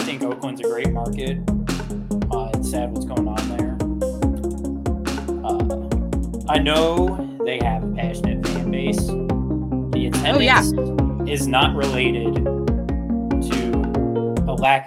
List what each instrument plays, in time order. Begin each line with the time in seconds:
Already playing: synth pluck C#4
0.00 synth pluck A#3, snare, closed hi-hat
0.21 synth pluck C#4, closed hi-hat
0.32 cross-stick
0.42 synth pluck C#4, closed hi-hat
0.63 synth pluck A#4, open hi-hat
0.85 808-style bass F1, synth pluck F3, kick, closed hi-hat
1.06 synth pluck G#3, closed hi-hat
1.13 closed hi-hat
1.20 closed hi-hat
1.26 synth pluck F3, closed hi-hat
1.48 808-style bass F1, synth pluck G#3, kick, closed hi-hat
1.68 synth pluck F3, snare, clap, closed hi-hat
1.80 cross-stick
1.90 synth pluck G#3, closed hi-hat
2.11 synth pluck G#3, closed hi-hat
2.22 808-style bass F1, kick
2.32 synth pluck G4, closed hi-hat
2.53 808-style bass C2, synth pluck C4, kick, closed hi-hat
2.74 synth pluck D#4, closed hi-hat
2.96 synth pluck C4, closed hi-hat
3.17 808-style bass C2, synth pluck D#4, kick, closed hi-hat
3.37 synth pluck C4, snare, clap, closed hi-hat
3.59 808-style bass C2, synth pluck D#4, kick, closed hi-hat
3.80 808-style bass C2, synth pluck D#4, kick, closed hi-hat
4.01 synth pluck C5, open hi-hat
4.22 808-style bass C#2, synth pluck C#4, kick, closed hi-hat
4.44 synth pluck F4, closed hi-hat
4.51 closed hi-hat
4.58 closed hi-hat
4.64 synth pluck C#4, closed hi-hat
4.86 808-style bass C#2, synth pluck F4, kick, closed hi-hat
5.06 synth pluck C#4, snare, clap, closed hi-hat
5.18 cross-stick
5.28 synth pluck F4, closed hi-hat
5.49 synth pluck F4, closed hi-hat
5.60 808-style bass C#2, kick
5.70 synth pluck C#5, closed hi-hat
5.92 808-style bass A#1, synth pluck A#3, kick, closed hi-hat
6.13 808-style bass A#1, synth pluck C#4, kick, closed hi-hat
6.23 closed hi-hat
6.34 808-style bass C2, synth pluck A#3, closed hi-hat
6.41 808-style bass A#1, closed hi-hat
6.48 closed hi-hat
6.55 808-style bass A#1, synth pluck C#4, kick, cross-stick, closed hi-hat
6.75 synth pluck A#3, snare, clap, closed hi-hat
6.97 808-style bass A#1, synth pluck C#4, kick, closed hi-hat
7.08 cross-stick
7.19 synth pluck C#4
7.40 synth pluck A#4
7.61 808-style bass F1, tine electric piano F3, synth pluck F3, kick
7.82 tine electric piano G#3, synth pluck G#3
8.03 synth pluck F3, tine electric piano F3
8.24 808-style bass F1, synth pluck G#3, tine electric piano C4, kick
8.44 synth pluck F3, tine electric piano F3, snare, clap
8.56 cross-stick
8.66 synth pluck G#3, tine electric piano F4
8.87 tine electric piano F3, synth pluck G#3
8.98 808-style bass F1, kick
9.09 tine electric piano G4, synth pluck G4
9.29 808-style bass C2, tine electric piano C3, synth pluck C4, kick
9.50 tine electric piano G3, synth pluck D#4
9.72 tine electric piano C3, synth pluck C4
9.93 808-style bass C2, tine electric piano C4, synth pluck D#4, kick
10.13 tine electric piano C3, synth pluck C4, snare, clap
10.35 808-style bass C2, synth pluck D#4, tine electric piano D#4, kick
10.56 808-style bass C2, tine electric piano C3, synth pluck D#4, kick
10.78 tine electric piano G4, synth pluck C5
10.98 808-style bass C#2, tine electric piano C#3, synth pluck C#4, kick
11.20 tine electric piano G#3, synth pluck F4
11.40 tine electric piano C#3, synth pluck C#4
11.62 808-style bass C#2, tine electric piano C#4, synth pluck F4, kick
11.82 tine electric piano C#3, synth pluck C#4, snare, clap
11.94 cross-stick
12.04 synth pluck F4, tine electric piano F4
12.25 tine electric piano C#3, synth pluck F4
12.36 808-style bass C#2, kick
12.46 tine electric piano G#4, synth pluck C#5
12.68 808-style bass A#1, tine electric piano A#3, synth pluck A#3, kick
12.89 808-style bass A#1, synth pluck C#4, tine electric piano C#4, kick
13.10 808-style bass C2, synth pluck A#3, tine electric piano A#3
13.20 808-style bass A#1
13.31 808-style bass A#1, synth pluck C#4, tine electric piano F4, kick, cross-stick
13.51 tine electric piano A#3, synth pluck A#3, snare, clap
13.73 808-style bass A#1, synth pluck C#4, tine electric piano G#4, kick
13.84 cross-stick
13.94 808-style bass A#2, tine electric piano A#3, synth pluck C#4, kick
14.16 tine electric piano A#4, synth pluck A#4
14.37 808-style bass F1, tine electric piano F3, synth pluck F3, kick, closed hi-hat
14.58 tine electric piano G#3, synth pluck G#3, closed hi-hat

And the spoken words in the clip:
think Oakland's a great market. Uh, it's sad what's going on there. Uh, I know they have a passionate fan base. The attendance oh, yeah. is not related to a lack